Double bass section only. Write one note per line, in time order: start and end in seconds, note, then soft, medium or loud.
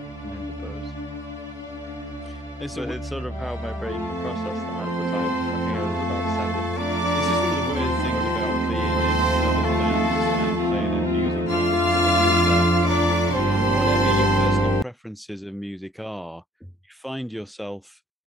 0.00 0.42 D2 soft
0.56 1.52 D2 soft
1.65 2.62 D2 soft
2.75 3.72 D2 soft
3.84 7.71 F2 medium
7.75 11.45 D#2 medium
11.49 13.30 F2 medium
13.34 14.82 G1 medium